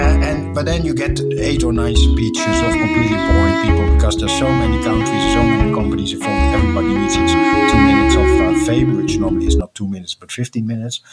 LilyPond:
<<
  \new Staff \with { instrumentName = "Marimba" } { \time 5/4 \key fis \dorian \tempo 4 = 156 cis'8 fis'4 fis'8 e'8 fis'8 gis'8 e'8 e'8 gis'8 | cis'8 e'4 e'8 dis'8 e'8 fis'8 e'8 e'8 gis'8 | cis'8 e'4 e'8 dis'8 e'8 fis'8 e'8 e'8 gis'8 | cis'8 e'4 e'8 dis'8 e'8 fis'8 e'8 e'8 gis'8 |
cis'8 e'4 e'8 dis'8 e'8 fis'8 e'8 e'8 gis'8 | }
  \new Staff \with { instrumentName = "Vibraphone" } { \time 5/4 \key fis \dorian r1 r4 | b2. cis'2~ | cis'1~ cis'4 | e'1 dis'4 |
cis'8 e'8 fis'8 e'8 dis'2 cis'4 | }
  \new Staff \with { instrumentName = "Cello" } { \time 5/4 \key fis \dorian e4 r1 | r4 e'4 dis'4 e'4. cis'8 | r4 cis'8 cis'8 b4 cis'4. a8 | r4 cis'4 b4 cis'2~ |
cis'1 r4 | }
  \new Staff \with { instrumentName = "Upright bass" } { \clef bass \time 5/4 \key fis \dorian cis,8 r16 fis,4 cis,8 r8 cis8. gis,,8 b,,8 cis,8 | cis,8 r4 cis,16 r16 e,8. fis,,8. e,8 r8 e,8 | cis,8 r16 cis,4 cis,8 r8 cis8. fis,,8 cis8 cis16 r16 | cis,8 r4 cis,16 r16 e,8. fis,,8. e,8 r8 e,8 |
cis,8 r16 cis,4 cis,8 r8 cis8. fis,,8 dis,8 cis,8 | }
>>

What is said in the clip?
Uh, and but then you get eight or nine speeches of completely boring people because there's so many countries and so many companies involved. Everybody needs its two minutes of uh, fame, which normally is not two minutes but fifteen minutes.